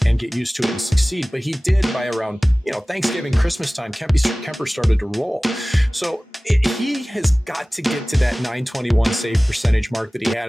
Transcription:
0, 0, Header, 1, 2, 480
1, 0, Start_track
1, 0, Tempo, 601805
1, 12, Time_signature, 4, 2, 24, 8
1, 8242, End_track
2, 0, Start_track
2, 0, Title_t, "Drums"
2, 13, Note_on_c, 9, 36, 102
2, 14, Note_on_c, 9, 42, 84
2, 93, Note_off_c, 9, 36, 0
2, 94, Note_off_c, 9, 42, 0
2, 255, Note_on_c, 9, 42, 60
2, 335, Note_off_c, 9, 42, 0
2, 498, Note_on_c, 9, 42, 90
2, 508, Note_on_c, 9, 38, 114
2, 577, Note_off_c, 9, 42, 0
2, 588, Note_off_c, 9, 38, 0
2, 735, Note_on_c, 9, 36, 77
2, 735, Note_on_c, 9, 42, 60
2, 815, Note_off_c, 9, 36, 0
2, 815, Note_off_c, 9, 42, 0
2, 978, Note_on_c, 9, 42, 80
2, 1058, Note_off_c, 9, 42, 0
2, 1220, Note_on_c, 9, 42, 60
2, 1300, Note_off_c, 9, 42, 0
2, 1344, Note_on_c, 9, 36, 83
2, 1424, Note_off_c, 9, 36, 0
2, 1456, Note_on_c, 9, 42, 76
2, 1466, Note_on_c, 9, 38, 101
2, 1536, Note_off_c, 9, 42, 0
2, 1546, Note_off_c, 9, 38, 0
2, 1695, Note_on_c, 9, 42, 59
2, 1775, Note_off_c, 9, 42, 0
2, 1934, Note_on_c, 9, 42, 82
2, 1938, Note_on_c, 9, 36, 104
2, 2014, Note_off_c, 9, 42, 0
2, 2017, Note_off_c, 9, 36, 0
2, 2176, Note_on_c, 9, 42, 59
2, 2256, Note_off_c, 9, 42, 0
2, 2416, Note_on_c, 9, 42, 79
2, 2426, Note_on_c, 9, 38, 109
2, 2496, Note_off_c, 9, 42, 0
2, 2506, Note_off_c, 9, 38, 0
2, 2657, Note_on_c, 9, 42, 63
2, 2658, Note_on_c, 9, 36, 75
2, 2667, Note_on_c, 9, 38, 35
2, 2736, Note_off_c, 9, 42, 0
2, 2738, Note_off_c, 9, 36, 0
2, 2747, Note_off_c, 9, 38, 0
2, 2899, Note_on_c, 9, 42, 75
2, 2978, Note_off_c, 9, 42, 0
2, 3137, Note_on_c, 9, 42, 60
2, 3217, Note_off_c, 9, 42, 0
2, 3266, Note_on_c, 9, 36, 87
2, 3345, Note_off_c, 9, 36, 0
2, 3379, Note_on_c, 9, 42, 85
2, 3389, Note_on_c, 9, 38, 109
2, 3459, Note_off_c, 9, 42, 0
2, 3469, Note_off_c, 9, 38, 0
2, 3619, Note_on_c, 9, 42, 61
2, 3699, Note_off_c, 9, 42, 0
2, 3857, Note_on_c, 9, 42, 83
2, 3859, Note_on_c, 9, 36, 112
2, 3937, Note_off_c, 9, 42, 0
2, 3938, Note_off_c, 9, 36, 0
2, 4098, Note_on_c, 9, 42, 62
2, 4178, Note_off_c, 9, 42, 0
2, 4334, Note_on_c, 9, 42, 91
2, 4344, Note_on_c, 9, 38, 110
2, 4414, Note_off_c, 9, 42, 0
2, 4424, Note_off_c, 9, 38, 0
2, 4576, Note_on_c, 9, 42, 62
2, 4577, Note_on_c, 9, 36, 75
2, 4656, Note_off_c, 9, 42, 0
2, 4657, Note_off_c, 9, 36, 0
2, 4816, Note_on_c, 9, 42, 83
2, 4896, Note_off_c, 9, 42, 0
2, 5059, Note_on_c, 9, 42, 62
2, 5139, Note_off_c, 9, 42, 0
2, 5184, Note_on_c, 9, 36, 82
2, 5263, Note_off_c, 9, 36, 0
2, 5299, Note_on_c, 9, 42, 86
2, 5309, Note_on_c, 9, 38, 106
2, 5379, Note_off_c, 9, 42, 0
2, 5389, Note_off_c, 9, 38, 0
2, 5540, Note_on_c, 9, 42, 59
2, 5620, Note_off_c, 9, 42, 0
2, 5778, Note_on_c, 9, 36, 100
2, 5780, Note_on_c, 9, 42, 78
2, 5857, Note_off_c, 9, 36, 0
2, 5859, Note_off_c, 9, 42, 0
2, 6021, Note_on_c, 9, 42, 59
2, 6100, Note_off_c, 9, 42, 0
2, 6257, Note_on_c, 9, 42, 81
2, 6267, Note_on_c, 9, 38, 115
2, 6337, Note_off_c, 9, 42, 0
2, 6347, Note_off_c, 9, 38, 0
2, 6496, Note_on_c, 9, 36, 74
2, 6496, Note_on_c, 9, 46, 69
2, 6575, Note_off_c, 9, 36, 0
2, 6576, Note_off_c, 9, 46, 0
2, 6633, Note_on_c, 9, 38, 34
2, 6713, Note_off_c, 9, 38, 0
2, 6737, Note_on_c, 9, 42, 78
2, 6817, Note_off_c, 9, 42, 0
2, 6978, Note_on_c, 9, 42, 58
2, 7058, Note_off_c, 9, 42, 0
2, 7102, Note_on_c, 9, 36, 85
2, 7182, Note_off_c, 9, 36, 0
2, 7216, Note_on_c, 9, 42, 84
2, 7227, Note_on_c, 9, 38, 104
2, 7296, Note_off_c, 9, 42, 0
2, 7307, Note_off_c, 9, 38, 0
2, 7456, Note_on_c, 9, 36, 70
2, 7457, Note_on_c, 9, 46, 76
2, 7535, Note_off_c, 9, 36, 0
2, 7536, Note_off_c, 9, 46, 0
2, 7696, Note_on_c, 9, 36, 109
2, 7696, Note_on_c, 9, 42, 88
2, 7775, Note_off_c, 9, 36, 0
2, 7776, Note_off_c, 9, 42, 0
2, 7935, Note_on_c, 9, 42, 65
2, 8015, Note_off_c, 9, 42, 0
2, 8174, Note_on_c, 9, 42, 86
2, 8185, Note_on_c, 9, 38, 118
2, 8242, Note_off_c, 9, 38, 0
2, 8242, Note_off_c, 9, 42, 0
2, 8242, End_track
0, 0, End_of_file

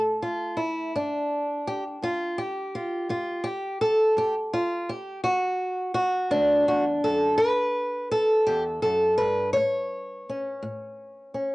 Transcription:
0, 0, Header, 1, 2, 480
1, 0, Start_track
1, 0, Key_signature, 2, "major"
1, 0, Tempo, 716846
1, 631, Time_signature, 12, 3, 24, 8
1, 7731, End_track
2, 0, Start_track
2, 0, Title_t, "Steel-string acoustic guitar"
2, 0, Program_c, 0, 25
2, 0, Note_on_c, 0, 45, 72
2, 0, Note_on_c, 0, 57, 43
2, 0, Note_on_c, 0, 61, 46
2, 148, Note_off_c, 0, 61, 0
2, 151, Note_on_c, 0, 65, 80
2, 342, Note_off_c, 0, 45, 0
2, 380, Note_on_c, 0, 64, 81
2, 391, Note_off_c, 0, 65, 0
2, 607, Note_off_c, 0, 57, 0
2, 626, Note_off_c, 0, 64, 0
2, 639, Note_on_c, 0, 62, 82
2, 644, Note_on_c, 0, 43, 73
2, 1069, Note_off_c, 0, 43, 0
2, 1121, Note_on_c, 0, 67, 89
2, 1228, Note_off_c, 0, 67, 0
2, 1355, Note_off_c, 0, 62, 0
2, 1355, Note_on_c, 0, 43, 65
2, 1362, Note_on_c, 0, 65, 91
2, 1594, Note_on_c, 0, 67, 82
2, 1596, Note_off_c, 0, 65, 0
2, 1785, Note_off_c, 0, 43, 0
2, 1840, Note_on_c, 0, 65, 76
2, 2065, Note_off_c, 0, 65, 0
2, 2071, Note_on_c, 0, 43, 72
2, 2075, Note_on_c, 0, 65, 82
2, 2293, Note_off_c, 0, 67, 0
2, 2301, Note_on_c, 0, 67, 88
2, 2312, Note_off_c, 0, 65, 0
2, 2503, Note_off_c, 0, 43, 0
2, 2546, Note_off_c, 0, 67, 0
2, 2552, Note_on_c, 0, 69, 99
2, 2791, Note_off_c, 0, 69, 0
2, 2791, Note_on_c, 0, 43, 78
2, 2799, Note_on_c, 0, 67, 98
2, 2906, Note_off_c, 0, 67, 0
2, 3037, Note_on_c, 0, 65, 90
2, 3223, Note_off_c, 0, 43, 0
2, 3274, Note_off_c, 0, 65, 0
2, 3277, Note_on_c, 0, 67, 88
2, 3503, Note_off_c, 0, 67, 0
2, 3506, Note_on_c, 0, 66, 100
2, 3510, Note_on_c, 0, 38, 75
2, 3942, Note_off_c, 0, 38, 0
2, 3971, Note_off_c, 0, 66, 0
2, 3979, Note_on_c, 0, 66, 94
2, 4222, Note_on_c, 0, 38, 63
2, 4225, Note_on_c, 0, 62, 94
2, 4464, Note_off_c, 0, 66, 0
2, 4466, Note_off_c, 0, 38, 0
2, 4472, Note_on_c, 0, 40, 62
2, 4474, Note_on_c, 0, 66, 86
2, 4579, Note_off_c, 0, 66, 0
2, 4711, Note_off_c, 0, 40, 0
2, 4714, Note_on_c, 0, 69, 94
2, 4717, Note_on_c, 0, 42, 62
2, 4937, Note_off_c, 0, 69, 0
2, 4939, Note_on_c, 0, 71, 104
2, 4946, Note_off_c, 0, 62, 0
2, 4953, Note_off_c, 0, 42, 0
2, 4959, Note_on_c, 0, 43, 66
2, 5386, Note_off_c, 0, 43, 0
2, 5424, Note_off_c, 0, 71, 0
2, 5434, Note_on_c, 0, 69, 106
2, 5669, Note_on_c, 0, 67, 102
2, 5679, Note_on_c, 0, 40, 60
2, 5776, Note_off_c, 0, 67, 0
2, 5900, Note_off_c, 0, 69, 0
2, 5908, Note_on_c, 0, 69, 92
2, 5914, Note_off_c, 0, 40, 0
2, 5919, Note_on_c, 0, 42, 64
2, 6142, Note_off_c, 0, 69, 0
2, 6144, Note_on_c, 0, 71, 96
2, 6154, Note_off_c, 0, 42, 0
2, 6165, Note_on_c, 0, 43, 66
2, 6378, Note_off_c, 0, 71, 0
2, 6380, Note_on_c, 0, 73, 100
2, 6397, Note_off_c, 0, 43, 0
2, 6403, Note_on_c, 0, 45, 72
2, 6828, Note_off_c, 0, 45, 0
2, 6893, Note_on_c, 0, 61, 49
2, 7114, Note_on_c, 0, 45, 68
2, 7544, Note_off_c, 0, 45, 0
2, 7587, Note_off_c, 0, 61, 0
2, 7595, Note_on_c, 0, 61, 44
2, 7731, Note_off_c, 0, 61, 0
2, 7731, Note_off_c, 0, 73, 0
2, 7731, End_track
0, 0, End_of_file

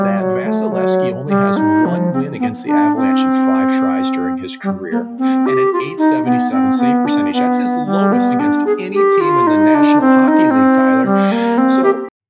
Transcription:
0, 0, Header, 1, 2, 480
1, 0, Start_track
1, 0, Key_signature, -3, "minor"
1, 0, Tempo, 551471
1, 1127, Time_signature, 3, 2, 24, 8
1, 4502, Tempo, 536673
1, 8342, Tempo, 527241
1, 10728, End_track
2, 0, Start_track
2, 0, Title_t, "Recorder"
2, 0, Program_c, 0, 74
2, 0, Note_on_c, 0, 55, 74
2, 171, Note_on_c, 0, 54, 77
2, 184, Note_off_c, 0, 55, 0
2, 384, Note_off_c, 0, 54, 0
2, 389, Note_on_c, 0, 57, 74
2, 626, Note_on_c, 0, 54, 74
2, 639, Note_off_c, 0, 57, 0
2, 946, Note_off_c, 0, 54, 0
2, 1112, Note_on_c, 0, 55, 76
2, 1361, Note_on_c, 0, 63, 65
2, 1374, Note_off_c, 0, 55, 0
2, 1614, Note_on_c, 0, 53, 67
2, 1627, Note_off_c, 0, 63, 0
2, 1848, Note_off_c, 0, 53, 0
2, 1855, Note_on_c, 0, 60, 62
2, 1908, Note_off_c, 0, 60, 0
2, 2086, Note_on_c, 0, 59, 61
2, 2140, Note_off_c, 0, 59, 0
2, 2320, Note_on_c, 0, 62, 66
2, 2560, Note_off_c, 0, 62, 0
2, 2576, Note_on_c, 0, 60, 72
2, 3770, Note_off_c, 0, 60, 0
2, 4033, Note_on_c, 0, 55, 73
2, 4086, Note_off_c, 0, 55, 0
2, 4277, Note_on_c, 0, 58, 68
2, 4329, Note_off_c, 0, 58, 0
2, 4510, Note_on_c, 0, 60, 61
2, 4760, Note_on_c, 0, 67, 72
2, 4773, Note_off_c, 0, 60, 0
2, 4990, Note_off_c, 0, 67, 0
2, 5003, Note_on_c, 0, 65, 66
2, 5057, Note_off_c, 0, 65, 0
2, 5224, Note_on_c, 0, 63, 79
2, 5455, Note_off_c, 0, 63, 0
2, 5468, Note_on_c, 0, 59, 70
2, 5692, Note_off_c, 0, 59, 0
2, 5697, Note_on_c, 0, 60, 80
2, 5933, Note_off_c, 0, 60, 0
2, 5937, Note_on_c, 0, 59, 71
2, 6186, Note_on_c, 0, 62, 74
2, 6200, Note_off_c, 0, 59, 0
2, 6423, Note_off_c, 0, 62, 0
2, 6433, Note_on_c, 0, 59, 74
2, 6897, Note_off_c, 0, 59, 0
2, 6902, Note_on_c, 0, 55, 82
2, 7142, Note_on_c, 0, 59, 77
2, 7155, Note_off_c, 0, 55, 0
2, 7383, Note_on_c, 0, 62, 82
2, 7397, Note_off_c, 0, 59, 0
2, 7618, Note_off_c, 0, 62, 0
2, 7624, Note_on_c, 0, 68, 84
2, 7678, Note_off_c, 0, 68, 0
2, 7872, Note_on_c, 0, 67, 74
2, 8110, Note_on_c, 0, 65, 90
2, 8123, Note_off_c, 0, 67, 0
2, 8345, Note_on_c, 0, 63, 92
2, 8359, Note_off_c, 0, 65, 0
2, 8596, Note_on_c, 0, 62, 88
2, 8610, Note_off_c, 0, 63, 0
2, 8832, Note_off_c, 0, 62, 0
2, 8836, Note_on_c, 0, 60, 97
2, 9080, Note_on_c, 0, 63, 91
2, 9093, Note_off_c, 0, 60, 0
2, 9289, Note_on_c, 0, 60, 97
2, 9303, Note_off_c, 0, 63, 0
2, 9777, Note_off_c, 0, 60, 0
2, 9788, Note_on_c, 0, 55, 101
2, 10028, Note_on_c, 0, 58, 99
2, 10041, Note_off_c, 0, 55, 0
2, 10265, Note_on_c, 0, 60, 87
2, 10278, Note_off_c, 0, 58, 0
2, 10495, Note_off_c, 0, 60, 0
2, 10501, Note_on_c, 0, 67, 96
2, 10556, Note_off_c, 0, 67, 0
2, 10728, End_track
0, 0, End_of_file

